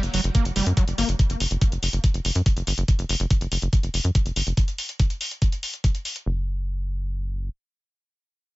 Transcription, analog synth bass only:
0.03 0.09 F#1 medium
0.14 0.20 F#1 loud
0.24 0.31 F#1 medium
0.45 0.52 F#1 medium
0.56 0.62 F#1 loud
0.66 0.73 F#2 medium
0.88 0.94 F#1 medium
0.98 1.04 G1 loud
1.09 1.15 F#1 medium
1.30 1.36 F#1 medium
1.40 1.47 F#1 loud
1.51 1.57 F#1 medium
1.72 1.78 F#1 medium
1.83 1.89 F#1 loud
1.93 2.00 F#1 medium
2.14 2.21 F#1 medium
2.25 2.31 F#1 loud
2.35 2.42 F#2 medium
2.57 2.63 F#1 medium
2.67 2.73 G1 loud
2.78 2.84 F#1 medium
2.99 3.05 F#1 medium
3.09 3.16 F#1 loud
3.20 3.26 F#1 medium
3.41 3.47 F#1 medium
3.52 3.58 F#1 loud
3.62 3.69 F#1 medium
3.83 3.90 F#1 medium
3.94 4.00 F#1 loud
4.04 4.11 F#2 loud
4.26 4.32 F#1 medium
4.36 4.43 G1 loud
4.47 4.53 F#1 medium
6.26 7.49 F#1 loud

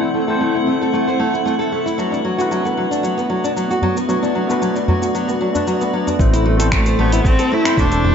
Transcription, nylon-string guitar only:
0.02 0.09 E4 medium
0.14 0.22 A3 medium
0.28 0.40 A4 medium
0.40 0.54 A3 medium
0.55 0.66 E4 medium
0.67 0.80 A3 medium
0.81 0.88 A4 medium
0.93 1.07 A3 medium
1.07 1.18 C5 medium
1.19 1.32 A3 medium
1.34 1.41 E4 medium
1.45 1.54 A3 medium
1.59 1.71 A4 medium
1.72 1.85 A3 medium
1.86 1.98 E4 medium
1.98 2.12 F#3 medium
2.12 2.19 D4 medium
2.25 2.38 F#3 medium
2.38 2.50 F#4 medium
2.51 2.64 F#3 medium
2.65 2.72 B3 medium
2.77 2.85 F#3 medium
2.91 3.03 D4 medium
3.03 3.17 F#3 medium
3.18 3.29 B3 medium
3.30 3.43 F#3 medium
3.44 3.51 D4 medium
3.56 3.70 F#3 medium
3.71 3.82 F#4 medium
3.83 3.95 F#3 medium
3.97 4.04 B3 medium
4.09 4.17 F#3 medium
4.23 4.34 D4 medium
4.35 4.49 F#3 medium
4.49 4.61 B3 medium
4.62 4.75 F#3 medium
4.76 4.83 D4 medium
4.88 5.01 F#3 medium
5.02 5.13 F#4 medium
5.15 5.27 F#3 medium
5.28 5.35 B3 medium
5.41 5.49 F#3 medium
5.55 5.66 D4 medium
5.67 5.80 F#3 medium
5.81 5.93 B3 medium
5.93 6.07 F#3 medium
6.07 6.14 D4 medium
6.19 6.33 A3 medium
6.34 6.45 E4 medium
6.45 6.59 A3 medium
6.60 6.67 A4 medium
6.73 6.86 A3 medium
6.86 6.97 C5 medium
6.99 7.11 A3 medium
7.13 7.20 E4 medium
7.25 7.33 A3 medium
7.39 7.51 A4 medium
7.52 7.65 A3 medium
7.65 7.77 E4 medium
7.78 7.91 A3 medium
7.92 7.99 A4 medium
8.04 8.14 A3 medium

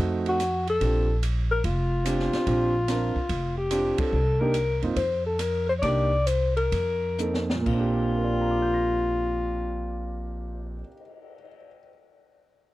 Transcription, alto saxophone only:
0.29 0.66 F#4 medium
0.69 1.20 A4 medium
1.51 1.63 A#4 medium
1.65 3.54 F4 medium
3.58 4.01 G4 medium
3.99 4.42 A4 medium
4.40 4.82 A#4 medium
4.96 5.23 C5 medium
5.26 5.41 A4 medium
5.40 5.68 A#4 medium
5.69 5.73 C5 medium
5.79 5.83 C#5 medium
5.79 6.28 D5 loud
6.27 6.56 C5 medium
6.57 7.46 A#4 medium
7.67 10.82 F4 medium

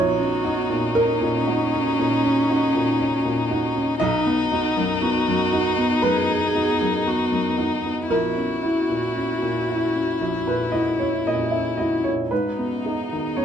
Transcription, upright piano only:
0.00 1.93 A#1 medium
0.00 0.91 C#5 loud
0.19 0.59 C#4 medium
0.45 0.67 D#4 medium
0.45 0.67 F#4 medium
0.70 1.10 A#2 medium
0.95 1.35 C#4 medium
0.95 3.45 A#4 medium
1.21 1.61 A#2 medium
1.47 1.69 D#4 medium
1.47 1.69 F#4 medium
1.73 2.13 C#4 medium
1.99 2.38 A#2 medium
2.24 2.64 C#4 medium
2.50 2.72 D#4 medium
2.50 2.72 F#4 medium
2.74 3.14 A#2 medium
2.99 3.39 C#4 medium
3.25 3.65 A#2 medium
3.51 3.73 D#4 medium
3.51 3.73 F#4 medium
3.76 4.00 C#4 medium
4.00 5.99 B1 medium
4.00 5.98 D#5 loud
4.26 4.66 B3 medium
4.52 4.74 D#4 medium
4.52 4.74 F#4 medium
4.77 5.16 F#2 medium
5.02 5.42 B3 medium
5.28 5.68 F#2 medium
5.53 5.75 D#4 medium
5.53 5.75 F#4 medium
5.78 6.18 B3 medium
6.02 6.43 F#2 medium
6.02 8.06 B4 loud
6.29 6.69 B3 medium
6.55 6.77 D#4 medium
6.55 6.78 F#4 medium
6.81 7.22 F#2 medium
7.06 7.48 B3 soft
7.32 7.73 F#2 soft
7.57 7.81 D#4 soft
7.57 7.81 F#4 medium
7.84 8.10 B3 soft
8.10 10.16 A#1 medium
8.10 10.42 A#4 medium
8.36 8.78 C#4 soft
8.63 8.86 E4 soft
8.63 8.86 F#4 soft
8.89 9.31 A#2 soft
9.16 9.57 C#4 soft
9.42 9.83 A#2 soft
9.70 9.92 E4 soft
9.70 9.92 F#4 soft
9.95 10.37 C#4 soft
10.21 12.27 A#1 soft
10.47 10.89 A#2 soft
10.47 10.71 B4 medium
10.72 10.97 E4 soft
10.72 10.97 F#4 soft
10.72 10.97 D#5 medium
10.99 11.42 C#4 soft
10.99 11.23 C#5 medium
11.27 11.68 A#2 soft
11.27 11.51 D#5 medium
11.51 11.95 C#4 soft
11.51 11.76 E5 soft
11.77 12.02 E4 soft
11.77 12.02 F#4 soft
11.77 12.02 D#5 medium
12.04 12.32 A#2 soft
12.04 12.29 C#5 medium
12.31 13.44 G#2 medium
12.31 13.32 B4 medium
12.59 13.00 B3 soft
12.85 13.08 D#4 soft
12.85 13.08 G#4 soft
13.13 13.44 D#3 soft
13.37 13.44 B3 soft
13.37 13.44 C#5 medium

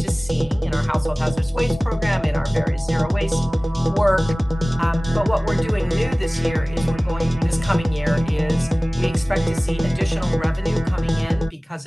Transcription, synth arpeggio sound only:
0.08 0.11 E3 loud
0.30 0.32 E3 loud
0.40 0.43 E3 loud
0.62 0.65 E3 loud
0.73 0.75 E3 loud
0.94 0.97 E3 loud
1.05 1.08 E3 loud
1.27 1.29 E3 loud
1.37 1.40 E3 loud
1.59 1.62 E3 loud
1.70 1.73 E3 loud
1.91 1.94 E3 loud
2.02 2.05 E3 loud
2.24 2.27 E3 loud
2.35 2.37 E3 loud
2.56 2.59 E3 loud
2.67 2.70 E3 loud
2.89 2.91 E3 loud
2.99 3.02 E3 loud
3.21 3.24 E3 loud
3.32 3.34 E3 loud
3.53 3.56 E3 loud
3.64 3.67 E3 loud
3.86 3.88 E3 loud
3.96 3.99 E3 loud
4.18 4.21 E3 loud
4.29 4.32 E3 loud
4.50 4.53 E3 loud
4.61 4.64 E3 loud
4.83 4.85 E3 loud
4.94 4.96 E3 loud
5.15 5.18 E3 loud
5.26 5.29 E3 loud
5.47 5.50 E3 loud
5.58 5.61 E3 loud
5.80 5.83 E3 loud
5.91 5.93 E3 loud
6.12 6.15 E3 loud
6.23 6.26 E3 loud
6.45 6.47 E3 loud
6.55 6.58 E3 loud
6.77 6.80 E3 loud
6.88 6.91 E3 loud
7.09 7.12 E3 loud
7.20 7.23 E3 loud
7.42 7.44 E3 loud
7.53 7.55 E3 loud
7.74 7.77 E3 loud
7.85 7.88 E3 loud
8.07 8.09 E3 loud
8.17 8.20 E3 loud
8.39 8.42 E3 loud
8.50 8.52 E3 loud
8.71 8.74 E3 loud
8.82 8.85 E3 loud
9.04 9.06 E3 loud
9.14 9.17 E3 loud
9.36 9.39 E3 loud
9.47 9.50 E3 loud
9.68 9.71 E3 loud
9.79 9.82 E3 loud
10.01 10.03 E3 loud
10.12 10.14 E3 loud
10.33 10.36 E3 loud
10.44 10.47 E3 loud
10.66 10.68 E3 loud
10.76 10.79 E3 loud
10.98 11.01 E3 loud
11.09 11.11 E3 loud
11.30 11.33 E3 loud
11.41 11.44 E3 loud

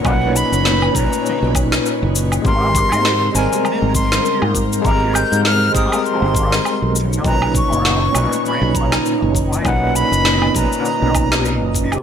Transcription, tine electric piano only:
0.00 0.92 A#2 medium
0.00 0.03 C#4 medium
0.00 0.91 C#4 medium
0.00 0.05 D#4 medium
0.00 0.07 B4 loud
0.05 0.92 D#4 medium
0.05 0.93 B4 loud
0.92 2.40 A#2 medium
0.92 2.41 C#4 medium
0.92 2.42 D#4 medium
0.98 2.43 B4 medium
2.42 3.30 G#3 medium
2.42 3.31 C4 medium
2.42 3.32 G4 medium
2.48 3.33 A#4 loud
3.32 4.82 G3 medium
3.32 4.80 G#3 medium
3.32 4.81 C4 medium
3.38 4.83 A#4 medium
4.82 5.70 G#3 medium
4.82 5.71 C4 medium
4.82 5.72 G4 medium
4.88 5.73 A#4 loud
5.72 6.92 G#3 medium
5.72 6.93 C4 medium
5.72 6.94 G4 medium
5.78 6.95 A#4 medium
7.22 8.10 A#2 medium
7.22 8.11 C#4 medium
7.22 8.12 D#4 medium
7.28 8.13 B4 loud
8.12 9.60 A#2 medium
8.12 9.61 C#4 medium
8.12 9.62 D#4 medium
8.18 9.63 B4 medium
9.62 10.50 A#2 loud
9.62 10.51 C#4 medium
9.62 10.52 D#4 medium
9.68 10.53 B4 loud
10.52 11.98 A#2 medium
10.52 11.98 C#4 medium
10.56 11.98 D#4 medium
10.56 11.98 B4 loud

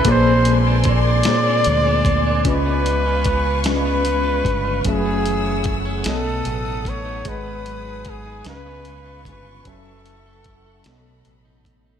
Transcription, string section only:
0.00 4.81 G#5 medium
0.05 2.43 A#4 medium
0.05 2.43 D5 medium
0.05 2.43 C6 medium
2.46 4.84 B4 medium
2.46 4.84 F5 medium
2.46 4.83 C#6 medium
4.85 6.04 C#5 medium
4.85 8.42 F#5 medium
4.85 6.04 E6 medium
6.05 9.62 B4 medium
6.05 7.24 D#6 medium
7.26 9.63 G#5 medium
7.26 8.45 D#6 medium
8.45 9.64 F5 medium
8.45 10.83 C#6 medium
9.65 11.99 A4 medium
9.65 10.84 E5 medium
9.65 11.99 F#5 medium
10.85 11.99 D#5 medium
10.85 11.99 B5 medium

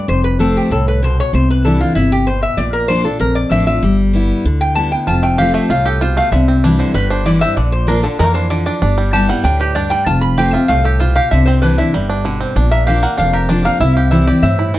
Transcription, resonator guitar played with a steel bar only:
0.09 0.24 C5 medium
0.24 0.39 B4 medium
0.40 0.55 A4 medium
0.57 0.71 G4 medium
0.72 0.87 A4 medium
0.88 1.02 B4 medium
1.04 1.19 C5 medium
1.20 1.34 C#5 loud
1.35 1.49 C5 medium
1.51 1.65 B4 medium
1.65 1.80 A4 medium
1.81 1.95 F4 medium
1.95 2.11 E4 medium
2.12 2.27 G4 loud
2.27 2.42 C5 medium
2.43 2.58 E5 loud
2.57 2.73 D5 medium
2.73 2.88 A#4 medium
2.88 3.04 C5 loud
3.05 3.20 A4 medium
3.20 3.36 A#4 medium
3.35 3.51 D5 medium
3.52 3.66 E5 medium
3.67 3.96 E5 medium
4.61 4.75 G5 loud
4.75 4.91 A5 loud
4.92 5.07 G5 medium
5.07 5.23 A5 loud
5.23 5.38 G5 loud
5.38 5.54 F5 medium
5.55 5.70 E5 medium
5.71 5.86 F5 loud
5.86 6.01 A4 medium
6.02 6.17 C5 loud
6.17 6.32 F5 loud
6.32 6.76 E5 medium
6.79 6.94 C5 medium
6.94 7.10 B4 medium
7.10 7.25 C5 medium
7.26 7.41 D5 loud
7.41 7.56 E5 loud
7.56 7.72 D5 medium
7.72 7.88 C5 medium
7.88 8.03 A#4 medium
8.03 8.18 A4 medium
8.20 8.34 A#4 medium
8.34 8.50 C5 loud
8.50 8.65 D5 loud
8.66 8.95 D5 medium
9.13 9.28 A5 medium
9.29 9.43 F#5 medium
9.44 9.59 G5 loud
9.60 9.75 B4 medium
9.75 9.91 D5 medium
9.90 10.06 G5 loud
10.06 10.21 A5 medium
10.21 10.37 B5 loud
10.38 10.53 G5 medium
10.53 10.68 E5 medium
10.68 10.84 F5 loud
10.84 10.99 A4 medium
10.99 11.15 C5 medium
11.15 11.31 F5 loud
11.31 11.47 E5 medium
11.46 11.61 C5 medium
11.62 11.78 B4 medium
11.78 12.21 E5 medium
12.71 12.86 E5 loud
12.87 13.02 F5 medium
13.03 13.18 F#5 loud
13.18 13.34 F5 medium
13.33 13.49 A#4 medium
13.49 13.65 D5 medium
13.65 13.80 F5 loud
13.80 13.96 E5 medium
13.96 14.11 F5 loud
14.11 14.27 E5 medium
14.27 14.43 D5 medium
14.43 14.72 E5 medium

